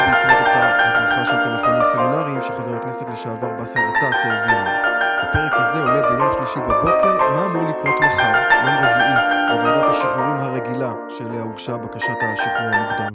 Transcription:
grand piano
Already playing: G5 G6
0.00 A#2
0.13 F5 F6
0.29 F3 A#3 D4 A5 A6
0.45 G5 G6
0.62 F3 A#3 D4 F5 F6
0.79 G5 G6
0.95 G2 F5 F6
1.11 G5 G6
1.27 A#3 D4 F5 F6
1.63 A#3 D4 D#5 D#6
1.80 D5 D6
1.98 F2 C5 F5 C6
2.35 A#3 C4 F4
2.72 A#3 C4 F4
3.07 F2
3.42 A3 C4 F4
3.76 A3 C4 F4 A#5 A#6
3.95 A5 A6
4.12 A#2 G5 G6
4.30 F5 F6
4.48 A#3 D4 F4 A5 A6
4.66 G5 G6
4.84 A#3 D4 F4 F5 F6
5.01 G5 G6
5.18 F2 F5 F6
5.35 G5 G6
5.52 A#3 D4 F4 F5 D6 F6
5.86 A#3 D4 F4 D#5 D#6
6.04 D5 D6
6.20 A2 C5 A5 C6
6.56 C4 D#4 F#4
6.70 D5 D6
6.87 C4 D#4 F#4 D#5 D#6
7.03 D5 D6
7.19 A3 C5 A5 C6
7.54 C4 D#4 F#4
7.86 C4 D#4 F#4 C6 C7
8.02 A5 A6
8.18 A#2 G5 G6
8.34 F5 F6
8.50 A#3 D4 F4 A5 A6
8.67 G5 G6
8.83 A#3 D4 F4 F5 F6
9.00 G5 G6
9.16 G2 F5 F6
9.31 G5 G6
9.48 A#3 D4 A#4 F5 F6
9.65 D#5 D#6
9.83 F2 A3 D#4 F4 D5 D6
10.01 C5 C6
10.18 A#2 A#4 F5 A#5
10.56 A#3 D4 F4
10.93 A#3 D4 F4
11.29 F2
11.66 A#3 D4 F4
12.02 A#3 D4 F4 A#5 A#6
12.20 A5 A6
12.39 A#2 G5 G6
12.55 F5 F6
12.73 A#3 D4 F4 A5 A6
12.90 G5 G6

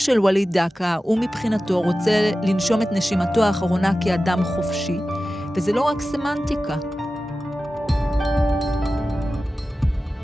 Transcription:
harp
Already playing: G2 G3 D4 A#4 G5 G6
1.16 D2 A5
1.33 A2
1.50 F3
1.66 D4
1.82 A4 G5
1.99 F4
2.16 D5
2.31 F4
2.48 D5
2.63 F4
2.79 A4
2.96 D4
3.11 F2 F5
3.28 D3
3.46 F3
3.61 D4
3.75 A4
3.91 F4
4.06 A4 E5
4.23 D4
4.38 A4 D5
4.55 F4
4.74 A4
4.91 D4
5.08 G2 D6
5.25 G3
5.41 D3
5.58 D4
5.72 A#4 C6
5.88 D4
6.05 D5
6.20 A#5
6.35 D5
6.51 D4
6.67 A#4
6.84 D4
6.98 A#2 A#5
7.14 A#3
7.28 D3
7.45 D4
7.59 G4
7.74 D4
7.88 D5 A5
8.04 D4
8.19 D5 G5
8.34 D4
8.52 G4
8.67 D4
8.82 A2 E5
8.97 A3
9.13 E3
9.29 C#4

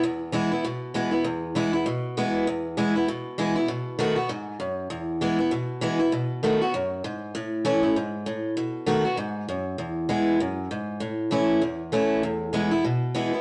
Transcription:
steel-string acoustic guitar
0.03 E2
0.32 E3 G#3 B3 E4
0.52 B3 E4
0.64 B2
0.94 E3 G#3 B3 E4
1.11 B3 E4
1.24 E2
1.55 E3 G#3 B3 E4
1.73 B3 E4
1.86 B2
2.17 E3 G#3 B3 E4
2.47 E2
2.77 E3 G#3 B3 E4
2.96 B3 E4
3.08 B2
3.38 E3 G#3 B3 E4
3.56 B3 E4
3.68 B2
3.99 D#3 A3 B3 F#4
4.16 B3 F#4
4.29 G#2
4.60 F#2
4.90 E2
5.21 E3 G#3 B3 E4
5.39 B3 E4
5.51 B2
5.81 E3 G#3 B3 E4
5.99 B3 E4
6.12 B2
6.43 D#3 A3 B3 F#4
6.61 B3 F#4
6.74 F#2
7.04 G#2
7.35 A2
7.65 E3 A3 C#4 E4
7.83 C#4 E4
7.96 G#2
8.26 A2
8.57 B2
8.86 D#3 A3 B3 F#4
9.05 B3 F#4
9.17 G#2
9.49 F#2
9.78 E2
10.09 E3 G#3 B3 E4
10.40 F#2
10.71 G#2
11.00 A2
11.31 E3 A3 C#4 E4
11.62 E2
11.92 E3 A3 C#4 E4
12.23 E2
12.53 E3 G#3 B3 E4
12.71 B3 E4
12.85 B2
13.15 E3 G#3 B3 E4
13.33 B3 E4

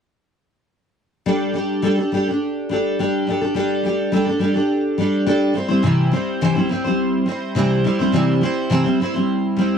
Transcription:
steel-string acoustic guitar
1.26 G3 D4 G4 A4
1.54 G3 D4 G4 A4
1.82 G3 D4 G4 A4
1.97 D4 G4 A4
2.12 G3 D4 G4 A4
2.28 D4 G4 A4
2.69 G3 D4 G4 A4
2.99 G3 D4 G4 A4
3.27 G3 D4 G4 A4
3.41 D4 G4 A4
3.55 G3 D4 G4 A4
3.84 G3 D4 G4 A4
4.12 G3 D4 G4 A4
4.26 D4 G4 A4
4.39 G3 D4 G4 A4
4.54 D4 G4 A4
4.98 G3 D4 G4 A4
5.27 G3 D4 G4 A4
5.54 G3 C4 E4 C5
5.68 G3 C4 E4 C5
5.83 C3 E3 G3 C4 E4 C5
6.12 G3 C4 E4 C5
6.41 C3 E3 G3 C4 E4 C5
6.55 G3 C4 E4 C5
6.69 G3 C4 E4 C5
6.84 G3 C4 E4 C5
7.26 G3 C4 E4 C5
7.55 C3 E3 G3 C4 E4 C5
7.84 G3 C4 E4 C5
7.99 G3 C4 E4 C5
8.12 C3 E3 G3 C4 E4 C5
8.41 G3 C4 E4 C5
8.70 C3 E3 G3 C4 E4 C5
8.84 G3 C4 E4 C5
9.00 G3 C4 E4 C5
9.14 G3 C4 E4 C5
9.56 G3 C4 E4 C5

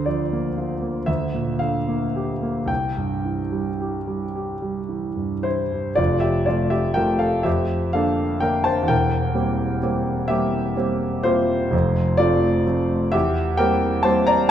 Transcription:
grand piano
Already playing: D2 D3 C5
0.06 F3 D5
0.33 A#3
0.58 F4
0.82 A#3
1.06 D2 E5
1.34 A#2
1.59 D3 F5
1.88 A#3
2.16 G4
2.43 A#3
2.66 C2 G5
2.97 G2
3.25 E3
3.52 G3
3.80 G4
4.07 G3
4.35 G4
4.62 G3
4.89 E3
5.16 G2
5.43 E3 E4 C5
5.72 G2
5.95 F1 F2 F4 D5
6.20 G4 E5
6.46 C3 A3 F4 D5
6.70 G4 E5
6.94 C3 A3 F4 A#4 G5
7.19 A4 F5
7.43 F2 G4 E5
7.93 D3 A#3 D4 A4 F5
8.40 D3 A#3 D4 A#4 G5
8.64 C5 A5
8.83 E2
8.88 E1 A#4 G5
9.34 G3 A#3 C4
9.82 G3 A#3 C4
10.28 G3 A#3 C4 G4 E5
10.76 G3 A#3 C4
11.23 G3 A#3 C4 F4 C5
11.71 F1 F2
12.17 F3 A3 C4 F4 D5
12.66 F3 A3 C4
13.12 E2 G4 E5
13.57 G3 A#3 C4 A#4 G5
14.03 G3 A#3 C4 C5 A5
14.27 D5 A#5

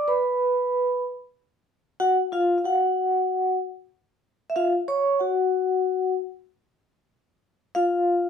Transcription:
vibraphone
0.08 B4 B5
2.00 F#4 F#5
2.32 F4 F5
2.58 F5
2.64 F#4 F#5
4.50 E5
4.56 F4 F5
4.88 C#5 C#6
5.19 F#4 F#5
7.75 F4 F5

